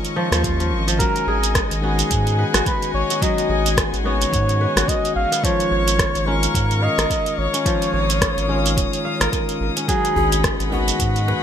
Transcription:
Already playing: tine electric piano D#3 G#3 C#4 F4, kora F3 C#4, string section A#4 C#5 D#5 C#6
0.05 closed hi-hat, shaker
0.16 kora F3
0.32 analog synth bass D#2, kora F3, cross-stick, closed hi-hat, shaker
0.44 kora F4, kick, closed hi-hat, shaker
0.60 kora F3, closed hi-hat, shaker
0.72 analog synth bass G#1
0.88 kora F3, closed hi-hat, shaker
0.97 tine electric piano D#3 G#3 C#4, kora F#3, string section G#4 F#5 G#5, muted trumpet A#4, kick, closed hi-hat, shaker
1.01 tine electric piano F#4
1.16 closed hi-hat, shaker
1.27 analog synth bass G#1, kora G#4
1.43 closed hi-hat, shaker
1.55 kick, cross-stick, closed hi-hat, shaker
1.71 analog synth bass G#1, closed hi-hat, shaker
1.81 tine electric piano D#3 G#3 C#4 F#4, kora B3, muted trumpet G#4
1.99 closed hi-hat, shaker
2.11 analog synth bass G#2, kick, closed hi-hat, shaker
2.27 closed hi-hat, shaker
2.39 kora B4
2.54 analog synth bass G#1, kora F#4, cross-stick, closed hi-hat, shaker
2.66 kora F#4, muted trumpet B4, kick, closed hi-hat, shaker
2.82 closed hi-hat, shaker
2.94 analog synth bass G#1, muted trumpet C#5
3.10 kora B3, closed hi-hat, shaker
3.20 tine electric piano D#3 G#3 C#4 F#4, kora F#3, muted trumpet D#5, kick, closed hi-hat, shaker
3.38 closed hi-hat, shaker
3.49 analog synth bass G#1, kora G#4
3.66 closed hi-hat, shaker
3.77 kick, cross-stick, closed hi-hat, shaker
3.93 analog synth bass G#1, closed hi-hat, shaker
4.03 tine electric piano D#3 G#3 C#4, kora B3, muted trumpet C#5
4.07 tine electric piano F#4
4.22 closed hi-hat, shaker
4.33 analog synth bass G#2, kick, closed hi-hat, shaker
4.49 closed hi-hat, shaker
4.61 kora B4
4.76 analog synth bass G#1, kora F#4, cross-stick, closed hi-hat, shaker
4.88 kora F#4, muted trumpet D#5, kick, closed hi-hat, shaker
5.05 closed hi-hat, shaker
5.16 analog synth bass G#1, muted trumpet F5
5.32 kora B3, closed hi-hat, shaker
5.42 tine electric piano D#3 G#3 C#4 F4, kora F3, string section A#4 C#5 F5 C#6, muted trumpet C#5, kick, closed hi-hat, shaker
5.60 closed hi-hat, shaker
5.71 analog synth bass G#1, kora C#5
5.88 closed hi-hat, shaker
5.99 kick, cross-stick, closed hi-hat, shaker
6.15 analog synth bass G#1, closed hi-hat, shaker
6.25 tine electric piano D#3 G#3 C#4, kora C#4, muted trumpet A#4
6.29 tine electric piano F4
6.43 closed hi-hat, shaker
6.54 analog synth bass G#2, kick, closed hi-hat, shaker
6.71 closed hi-hat, shaker
6.83 muted trumpet D#5, kora F5
6.98 analog synth bass G#1, kora A#4, cross-stick, closed hi-hat, shaker
7.10 kora A#4, kick, closed hi-hat, shaker
7.26 closed hi-hat, shaker
7.38 analog synth bass G#1, muted trumpet C#5
7.54 kora C#4, closed hi-hat, shaker
7.64 tine electric piano D#3 G#3 C#4 F4, kora F3, string section D#6, kick, closed hi-hat, shaker
7.82 closed hi-hat, shaker
7.93 analog synth bass G#1, kora C#5
8.10 closed hi-hat, shaker
8.21 kick, cross-stick, closed hi-hat, shaker
8.37 analog synth bass G#1, closed hi-hat, shaker
8.47 tine electric piano D#3 G#3 C#4, kora C#4
8.51 tine electric piano F4
8.66 closed hi-hat, shaker
8.77 analog synth bass D#1, kick, closed hi-hat, shaker
8.93 closed hi-hat, shaker
9.05 kora F5
9.19 analog synth bass G#1, tine electric piano D#3 G#3 C#4 F4, kora A#4, cross-stick, closed hi-hat, shaker
9.33 kora A#4, kick, closed hi-hat, shaker
9.49 closed hi-hat, shaker
9.61 analog synth bass G#1
9.76 kora C#4, closed hi-hat, shaker
9.86 tine electric piano D#3 G#3 C#4, kora F#3, muted trumpet G#4, string section G#4 D#5 F#5 B5, kick, closed hi-hat, shaker
9.90 tine electric piano F#4
10.05 closed hi-hat, shaker
10.16 analog synth bass G#1, kora G#4, djembe bass
10.32 closed hi-hat, djembe tone, shaker
10.44 kick, cross-stick, closed hi-hat, shaker
10.60 analog synth bass G#1, closed hi-hat, shaker
10.67 tine electric piano D#3, muted trumpet G#4
10.71 tine electric piano G#3 C#4 F#4, kora B3, muted trumpet F#4, djembe tone
10.88 closed hi-hat, shaker
11.00 analog synth bass G#2, kick, closed hi-hat, shaker
11.16 closed hi-hat, shaker
11.28 kora B4, djembe slap, djembe tone

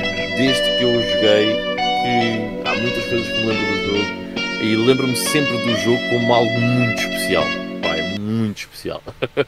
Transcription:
Already playing: tonewheel organ F#3 B3 D4 B4
0.04 lead electric guitar E5
0.48 lead electric guitar D5
1.78 lead electric guitar F#5
2.21 lead electric guitar E5
2.66 lead electric guitar C#5
3.05 tonewheel organ F#3 A#3 C#4 E4
3.51 lead electric guitar A4
3.96 lead electric guitar A#4
4.37 lead electric guitar A#4
5.26 lead electric guitar C#5
5.68 lead electric guitar E5
6.98 lead electric guitar E5
7.41 lead electric guitar C#5
7.84 lead electric guitar E5

